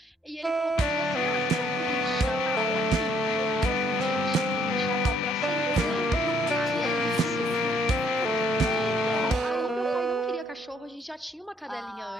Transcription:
0.44 E4
0.78 D3 F#3 A3 D4, kick, closed hi-hat
1.15 D3 F#3 A3 B3 D4
1.33 F#3 A3 D4
1.50 D3 F#3 A3 B3 D4, snare, closed hi-hat
1.86 D3 F#3 A3 D4
2.03 F#3 A3 D4
2.21 C4, kick, closed hi-hat
2.38 F#3 A3 D4
2.56 D3 F#3 A3 D4
2.74 F#3 A3 D4
2.91 D3 F#3 A3 D4, kick, snare, closed hi-hat
3.09 F#3 A3 D4
3.26 D3 F#3 A3 D4
3.61 G2 D3 G3 B3 D4, kick, closed hi-hat
3.66 B3
3.98 D3 G3 B3 C4 D4, snare
4.16 G3 B3 D4
4.34 G2 D3 G3 B3 C4 D4, snare, closed hi-hat
4.69 D3 G3 B3 D4
4.87 G3 B3 D4
5.05 kick, closed hi-hat
5.22 G3 B3 D4
5.41 D3 G3 B3 D4
5.58 G3 B3 D4
5.75 G2 D3 G3 A#3 B3 D4, kick, snare, closed hi-hat
5.92 G3 B3 D4
6.10 A#2 D3 F3 A#3 D4, kick
6.14 E4
6.45 A#2 D3 F3 A#3 D4, closed hi-hat
6.51 D4
6.81 D3 F3 A#3 D4
6.86 A#3
6.99 F3 A#3 D4
7.17 A#2 D3 F3 A#3 D4, snare, closed hi-hat
7.52 D3 F3 A#3 D4
7.69 F3 A#3 D4
7.89 C4, kick, closed hi-hat
8.05 F3 A#3 D4
8.24 D3 F3 A3 A#3 D4
8.41 F3 A#3 D4
8.59 A#2 D3 F3 A#3 D4, kick, snare, closed hi-hat
8.78 F3 A#3 D4
8.95 D3 F3 A#3 D4
9.31 B3, kick, crash
9.68 B3

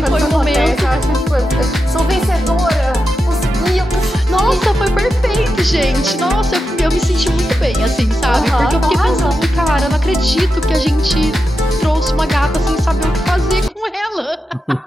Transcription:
Already playing: C3 A3 C4 E4 A4 C5 G5 A5
0.06 A1 E4 G4 A4, closed hi-hat, open hi-hat
0.19 C4, tambourine
0.30 A3, kick, closed hi-hat, tambourine
0.42 E4 G4, cross-stick, tambourine
0.54 A1 E5, closed hi-hat
0.66 tambourine
0.78 C4 E4 A4, kick, snare, clap, closed hi-hat, tambourine
0.91 C3 A3 E4 E5, mid tom, tambourine
1.02 A1 C4 E4 A4, closed hi-hat
1.15 C5, tambourine
1.27 D4 E5, kick, cross-stick, closed hi-hat, tambourine
1.38 A3 C4 E4, tambourine
1.50 A1 C3 A3 E4, snare, closed hi-hat, mid tom
1.62 C4, tambourine
1.75 C4 E4, kick, snare, clap, closed hi-hat, tambourine
1.86 mid tom, tambourine
1.98 A1 A4, snare, closed hi-hat
2.10 A3 C4, cross-stick, snare, tambourine
2.23 A3, kick, closed hi-hat, tambourine
2.35 A3 C4 E4, snare, tambourine
2.47 A1 E5, closed hi-hat
2.59 tambourine
2.70 E4, kick, snare, clap, closed hi-hat, tambourine
2.83 E5, tambourine
2.95 A1 A4, cross-stick, closed hi-hat
3.06 C5, tambourine
3.18 F3 A3 C4 F4 G4 A4, kick, closed hi-hat, tambourine
3.25 A4
3.30 G3 G5, closed hi-hat, tambourine
3.42 F1 A2 G3 F4, closed hi-hat, mid tom
3.54 A3 E4 G4, tambourine
3.66 C4, kick, snare, clap, closed hi-hat, tambourine
3.79 cross-stick, mid tom, tambourine
3.90 F1 F4 A4, closed hi-hat, open hi-hat
4.03 A3, tambourine
4.15 G3, kick, closed hi-hat, tambourine
4.27 C4 F4 A4, tambourine
4.38 F1 A4, closed hi-hat
4.51 tambourine
4.62 C4 G4 B4, kick, cross-stick, snare, clap, closed hi-hat, tambourine
4.75 A2 G3 F4 A4, mid tom, tambourine
4.86 F1 A3 F4, closed hi-hat
4.99 G4, tambourine
5.11 A4, kick, closed hi-hat, tambourine
5.23 G3 E4 G4, tambourine
5.35 F1 A2 F3 G3, snare, closed hi-hat, mid tom
5.46 A3, cross-stick, tambourine
5.58 A3 C4 F4, kick, snare, clap, closed hi-hat, tambourine
5.71 mid tom, tambourine
5.83 F1 F4, snare, closed hi-hat
5.94 F3 A3 D4, snare, tambourine
6.07 G3, closed hi-hat, tambourine
6.19 C4 E4, snare, closed hi-hat, tambourine
6.30 F1 A3, cross-stick, closed hi-hat
6.43 tambourine
6.54 C4, snare, clap, closed hi-hat, tambourine
6.67 A3, tambourine
6.78 F1 A4, closed hi-hat
6.90 A4, tambourine
7.02 A3 C4 E4 E5, kick, closed hi-hat, crash, tambourine
7.12 A3 A5, closed hi-hat, tambourine
7.27 A1 C3 A3 E4, cross-stick, closed hi-hat, mid tom
7.39 C4 E4, tambourine
7.45 C5
7.50 E4, kick, snare, clap, closed hi-hat
7.62 mid tom, tambourine
7.75 A1 E4 G4 E5, closed hi-hat, open hi-hat
7.87 C4, tambourine
7.98 A3, kick, closed hi-hat, tambourine
8.10 E4 G4, cross-stick, tambourine
8.23 A1 E5, closed hi-hat
8.34 tambourine
8.46 C4 E4 A4, kick, snare, clap, closed hi-hat, tambourine
8.58 C3 A3 E4 E5, mid tom, tambourine
8.71 A1 C4 E4 A4, closed hi-hat
8.83 C5, tambourine
8.94 E5, kick, cross-stick, closed hi-hat, tambourine
9.06 A3 C4 E4, tambourine
9.19 A1 C3 A3 E4, snare, closed hi-hat, mid tom
9.31 C4, tambourine
9.42 C4 E4, kick, snare, clap, closed hi-hat, tambourine
9.55 mid tom, tambourine
9.66 A1 E5, snare, closed hi-hat
9.78 A3 C4, cross-stick, snare, tambourine
9.90 A3, kick, closed hi-hat, tambourine
10.03 A3 C4 E4, snare, tambourine
10.14 A1 E5, closed hi-hat
10.27 tambourine
10.39 E4, kick, snare, clap, closed hi-hat, tambourine
10.51 E5, tambourine
10.63 A1 A4, cross-stick, closed hi-hat
10.75 C5, tambourine
10.86 F3 E4 F4 G4 A4, kick, closed hi-hat, tambourine
10.98 G3 A4, closed hi-hat, tambourine
11.10 F1 A2 G3 F4, closed hi-hat, mid tom
11.23 A3 F4 A4, tambourine
11.34 C4, kick, snare, clap, closed hi-hat, tambourine
11.47 cross-stick, mid tom, tambourine
11.58 F1 A4 C5, closed hi-hat, open hi-hat
11.71 A3 G5, tambourine
11.83 G3, kick, closed hi-hat, tambourine
11.95 C4 A4 C5, tambourine
12.06 F1 A4, closed hi-hat
12.19 tambourine
12.31 C4 A4 C5, kick, cross-stick, snare, clap, closed hi-hat, tambourine
12.42 A2 G3 F4 A4, mid tom, tambourine
12.54 F1 E4 F4 G4, closed hi-hat
12.67 G4, tambourine
12.79 A4, kick, closed hi-hat, tambourine
12.90 G3 F4 A4, tambourine
13.02 F1 A2 G3 F4, snare, closed hi-hat, mid tom
13.15 A3, cross-stick, tambourine
13.27 C4 E4 G4, kick, snare, clap, closed hi-hat, tambourine
13.38 mid tom, tambourine
13.50 F1 A4, snare, closed hi-hat
13.57 snare, closed hi-hat
13.62 A3 C4 E4, snare, closed hi-hat, tambourine

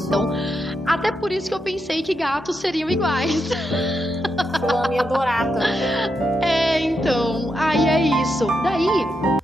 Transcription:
Already playing: A1 G3 B3 D4 A4 C#5 G5 C#6
0.07 D2 F#3 B3 D4 A4
0.11 D5 A5 D6
2.89 F2 A3 C4 A4
3.70 F2 A3 C4 A4 D5
4.62 D5 G5
5.37 C2 G3 C4 D4 A#4 F5
5.41 D5
5.80 C5 E5
6.17 C2 G3 C4 D4 A#4 F5
6.21 D5
6.97 A#1 G#3 C4 C#4 A#4
7.72 D2 F3 A3 C4 A4 A5
7.77 F5
8.12 A5 C6
8.49 A5 D6
8.87 A5 C6
9.21 C2 D#3 G3 C4 C5 A#5
9.25 G5

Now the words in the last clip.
Então, até por isso que eu pensei que gatos seriam iguais. Fulano ia adorar também. É, então, aí é isso. Daí,